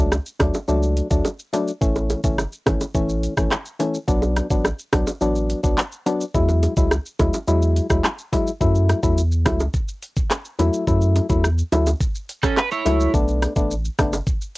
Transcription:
Already playing: C#2 F#3 A3 D4
0.12 cross-stick, high bongo, shaker
0.26 shaker
0.40 D2 F#3 A3 D4, kick, cross-stick, closed hi-hat, high bongo, low bongo, shaker
0.54 high bongo, shaker
0.68 C#2 F#3 A3 D4, shaker
0.83 shaker
0.97 closed hi-hat, shaker
1.11 D2 F#3 A3 D4, kick, shaker
1.25 high bongo, shaker
1.39 shaker
1.53 F#3 A3 D4, closed hi-hat, low bongo, shaker
1.68 shaker
1.81 A1 E3 A3 C#4, kick, shaker
1.96 high bongo, shaker
2.10 closed hi-hat, high bongo, shaker
2.24 F#1 E3 A3 C#4, kick, shaker
2.38 cross-stick, high bongo, shaker
2.53 shaker
2.66 G#1 E3 A3 C#4, kick, cross-stick, closed hi-hat, high bongo, low bongo, shaker
2.81 high bongo, shaker
2.95 A1 E3 A3 C#4, kick, shaker
3.09 shaker
3.23 closed hi-hat, shaker
3.37 G#1 E3 A3 C#4, kick, cross-stick, shaker
3.51 cross-stick, clap, high bongo, shaker
3.66 shaker
3.79 E3 A3 C#4, closed hi-hat, low bongo, shaker
3.94 shaker
4.08 B1 F#3 B3 D4, kick, shaker
4.22 high bongo, shaker
4.36 cross-stick, closed hi-hat, high bongo, shaker
4.50 A1 F#3 B3 D4, kick, shaker
4.65 cross-stick, high bongo, shaker
4.79 shaker
4.93 B1 F#3 B3 D4, kick, cross-stick, closed hi-hat, high bongo, low bongo, shaker
5.07 high bongo, shaker
5.21 A1 F#3 B3 D4, shaker
5.36 shaker
5.50 closed hi-hat, shaker
5.63 B1 F#3 B3 D4, kick, shaker
5.77 clap, high bongo, shaker
5.92 shaker
6.06 F#3 B3 D4, closed hi-hat, low bongo, shaker
6.21 shaker
6.34 E2 F#3 G#3 E4, kick, shaker
6.49 high bongo, shaker
6.63 closed hi-hat, high bongo, shaker
6.77 C#2 F#3 G#3 E4, kick, shaker
6.91 cross-stick, high bongo, shaker
7.06 shaker
7.19 D2 F#3 G#3 E4, kick, closed hi-hat, high bongo, low bongo, shaker
7.34 high bongo, shaker
7.48 E2 F#3 G#3 E4, shaker
7.62 shaker
7.76 closed hi-hat, shaker
7.90 D2 F#3 G#3 E4, kick, cross-stick, shaker
8.04 cross-stick, clap, high bongo, shaker
8.18 shaker
8.32 F#3 G#3 E4, kick, closed hi-hat, low bongo, shaker
8.47 shaker
8.61 F#2 F#3 A3 E4, kick, shaker
8.75 shaker
8.89 cross-stick, closed hi-hat, high bongo, shaker
9.03 E2 F#3 A3 E4, kick, shaker
9.18 shaker
9.32 shaker
9.45 C#2 F#3 A3 E4, kick, cross-stick, closed hi-hat, high bongo, low bongo, shaker
9.60 high bongo, shaker
9.74 kick, shaker
9.88 shaker
10.02 closed hi-hat, shaker
10.16 kick, shaker
10.31 clap, high bongo, shaker
10.45 shaker
10.59 E2 F#3 A3 E4, closed hi-hat, low bongo, shaker
10.74 shaker
10.87 F#2 F#3 A3 E4, kick, shaker
11.01 shaker
11.16 closed hi-hat, high bongo, shaker
11.29 E2 F#3 A3 E4, kick, shaker
11.44 cross-stick, shaker
11.58 shaker
11.72 D2 F#3 A3 E4, closed hi-hat, high bongo, low bongo, shaker
11.86 high bongo, shaker
12.00 kick, shaker
12.15 shaker
12.29 closed hi-hat, shaker
12.43 C#4 A4, kick, cross-stick, shaker
12.57 B4, clap, high bongo, shaker
12.71 E4 C#5, shaker
12.85 C#2 F#3 A3 E4, closed hi-hat, low bongo, shaker
13.00 shaker
13.14 B1 A3 B3 D4, kick, shaker
13.28 shaker
13.42 cross-stick, closed hi-hat, high bongo, shaker
13.56 A1 A3 B3 D4, kick, shaker
13.71 shaker
13.85 shaker
13.99 F#1 A3 B3 D4, kick, cross-stick, closed hi-hat, high bongo, low bongo, shaker
14.13 high bongo, shaker
14.27 kick, shaker
14.41 shaker

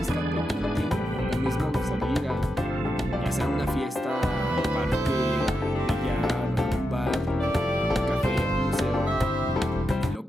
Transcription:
0.05 E2 A4, cajon bass
0.09 D3 E3 G#3 B3 D4 E4 G#4 B4
0.35 D4 E4 G#4 D5, cajon slap
0.49 G#2, cajon bass, cajon slap
0.63 D4 E4 G#4 D5
0.77 cajon bass
0.91 A1 A2 C3 G3 B3 C4 G4 A4 B4, cajon bass
1.18 B1 C4 G4 A4 C5, cajon slap
1.32 A1, cajon slap
1.46 C4 G4 A4 B4
1.59 C2, cajon bass
1.74 B1 C3 G3 B3 C4 G4 A4 B4, cajon bass
2.01 C2 C4 G4 A4 B4, cajon slap
2.15 F#1, cajon bass, cajon slap
2.29 C4 G4 A4 B4
2.43 cajon bass
2.56 G1 G2 C3 F3 A3 D4 F4 G4 C5, cajon bass
2.83 A1 D4 F4 G4 A4, cajon slap
2.97 B1, cajon slap
3.12 D4 F4 G4 D5
3.25 C2, cajon bass, cajon slap
3.39 D2 C3 F3 A3 D4 F4 G4 B4, cajon bass
3.67 D4 F4 G4 B4 C6, cajon slap
3.81 G5
3.95 D4 F4 G4 C5
4.08 D4 E4 B4 G5
4.23 C2 C3 C4 D4 E4 G4 B4, cajon bass
4.50 E2, cajon slap
4.57 C4 D4 E4 G4 C5
4.64 D2, cajon slap
4.91 B1 C4 D4 E4 G4 A4 C5, cajon bass
5.06 D2, cajon bass
5.40 C4 D4 E4 G4 A4
5.47 F#1 A4, cajon slap
5.61 C4 D4 E4 G4 A4
5.75 C4 D4 G4, cajon slap
5.88 G1 G2 C4 D4 F4 G4 A4, cajon bass
6.16 A1, cajon slap
6.23 C4 D4 F4 G4 A4
6.30 B1, cajon slap
6.57 C4 D4 F4 G4 A4, cajon bass
6.71 C2 C3, cajon bass
6.99 cajon slap
7.06 C4 C#4 E4 G4 A#4
7.13 E1, cajon slap
7.27 C4 C#4 E4 G4 A#4
7.41 G4 A4 D5, cajon slap
7.54 F1 C4 E4 F4 G4 A4, cajon bass
7.81 A1, cajon slap
7.90 C4 E4 F4 G4 A4
7.95 B1, cajon slap
8.23 C2 C4 E4 F4 G4 A4 C5, cajon bass
8.37 G1 G2, cajon bass
8.65 cajon slap
8.72 C4 D4 F4 G4 A4
8.79 F#1 D5, cajon slap
8.93 C4 D4 F4 G4 A4
9.06 G4 C5 E5, cajon slap
9.20 G1 G2 G3 C4 E4 G4 C5, cajon bass
9.47 F1, cajon slap
9.56 G3 C4 E4 G4 A4
9.61 E1, cajon slap
9.88 C2 G3 C4 E4 G4 C5, cajon bass, cajon slap
10.03 G1 G2, cajon bass

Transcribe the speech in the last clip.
escape que uno tiene. Lo mismo salir a, ya sea a una fiesta, al parque, al billar, a un bar, a un café, a un museo, de lo